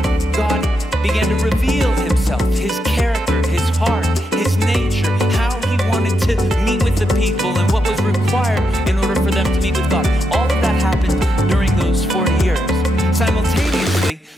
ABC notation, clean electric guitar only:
X:1
M:4/4
L:1/16
Q:"Swing 16ths" 1/4=102
K:G
V:1 name="Clean electric guitar"
[Fd] z [Ec] [Ec] [Fd] z [DB] [Ec] [DB]2 z2 [CA]2 z2 | z2 [DB] [DB] z [CA] [DB] z [CA] z [CA] [CA] z [DB] z [CA] | [Fd] z [DB] [DB] [Fd] z [DB] [Fd] [DB]2 z2 [DA]2 z2 | z2 [DB] [DB] z [CA] [DB] z [B,G] z [CA] [CA] z [DB] z [CA] |
[Fd] z [Ec] [Ec] [Fd] z [Ec] [Fd] [Fc]2 z2 [CA]2 z2 | z2 [DB] [DB] z [Ec] [DB] z [CA] z [DB] [CA] z [CA] z [Ec] |]